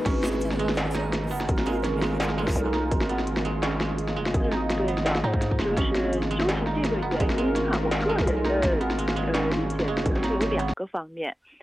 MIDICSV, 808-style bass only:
0, 0, Header, 1, 2, 480
1, 0, Start_track
1, 0, Tempo, 357143
1, 77, Time_signature, 4, 2, 24, 8
1, 14431, End_track
2, 0, Start_track
2, 0, Title_t, "808-style bass"
2, 0, Program_c, 0, 38
2, 78, Note_on_c, 0, 32, 99
2, 1756, Note_on_c, 0, 30, 86
2, 1777, Note_off_c, 0, 32, 0
2, 1979, Note_off_c, 0, 30, 0
2, 1999, Note_on_c, 0, 32, 99
2, 3424, Note_off_c, 0, 32, 0
2, 3436, Note_on_c, 0, 35, 107
2, 3902, Note_off_c, 0, 35, 0
2, 3918, Note_on_c, 0, 32, 99
2, 5597, Note_on_c, 0, 30, 86
2, 5617, Note_off_c, 0, 32, 0
2, 5819, Note_off_c, 0, 30, 0
2, 5838, Note_on_c, 0, 32, 103
2, 7030, Note_off_c, 0, 32, 0
2, 7039, Note_on_c, 0, 44, 78
2, 7516, Note_on_c, 0, 30, 99
2, 7536, Note_off_c, 0, 44, 0
2, 7739, Note_off_c, 0, 30, 0
2, 7759, Note_on_c, 0, 32, 100
2, 9438, Note_on_c, 0, 30, 81
2, 9458, Note_off_c, 0, 32, 0
2, 9660, Note_off_c, 0, 30, 0
2, 9678, Note_on_c, 0, 32, 97
2, 11104, Note_off_c, 0, 32, 0
2, 11118, Note_on_c, 0, 35, 108
2, 11583, Note_off_c, 0, 35, 0
2, 11598, Note_on_c, 0, 32, 101
2, 13276, Note_on_c, 0, 30, 87
2, 13296, Note_off_c, 0, 32, 0
2, 13499, Note_off_c, 0, 30, 0
2, 13519, Note_on_c, 0, 32, 103
2, 14431, Note_off_c, 0, 32, 0
2, 14431, End_track
0, 0, End_of_file